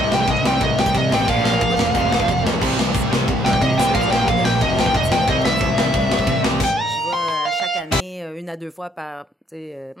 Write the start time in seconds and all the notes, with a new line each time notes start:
Already playing: C2 C3 G3 C4 D#5
0.11 C2 C3 G3 G5, snare
0.28 C2 C3 G3 D#5, kick, ride
0.45 C2 C3 G3 C4 G5, snare
0.61 C2 C3 G3 D#5, kick, ride
0.78 C2 C3 G3 G5, snare
0.86 kick
0.94 C3 G3 D#5, kick, ride
1.11 A1 C3 G3 C4 G5, snare
1.27 A#1 A#2 F3 A#3 F5, kick, ride
1.44 A#1 A#2 F3 A#3 F5, snare
1.61 A#1 A#2 F3, kick, ride
1.77 E1 A#2 F3, snare
1.94 F1 F2 C3 F3, kick, ride
2.10 C2 F2 C3 F3, snare
2.20 kick
2.27 F1 F2 C3, kick, ride
2.44 C2 F2 C3, snare
2.59 C2 C3 G3 C4, kick, crash
2.77 C2 C3 G3, snare
2.94 C2 C3 G3, kick, ride
3.10 C2 C3 G3 C4, snare
3.27 C2 C3 G3, kick, ride
3.44 C2 C3 G3 G5, snare
3.53 kick
3.61 C3 G3 D#5, kick, ride
3.78 C2 C3 G3 C4 G5, snare
3.94 A#1 A#2 F3 A#3 F5, kick, ride
4.11 A#1 A#2 F3 A#3 G5, snare
4.28 A#1 A#2 F3 F5, kick, ride
4.44 A#1 A#2 F3 G5, snare
4.61 F1 F2 C3 F3 D#5, kick, ride
4.78 C2 F2 C3 F3 G5, snare
4.86 kick
4.95 F1 F2 C3 D#5, kick, ride
5.11 D2 F2 C3 G5, snare
5.28 C2 C3 G3 C4 D#5, kick, ride
5.44 C2 C3 G3 E5, snare
5.61 C2 C3 G3, kick, ride
5.78 C2 C3 G3 C4, snare
5.93 C2 C3 G3, kick, ride
6.09 C2 C3 G3, snare
6.19 kick
6.27 C3 G3, kick, ride
6.42 C2 C3 G3 C4, snare
6.60 G5, kick, crash
6.81 A#5
7.13 C6
7.29 C6
7.45 F5
7.60 F5
7.91 C2 C3 G3 C4 E4 E5, kick, crash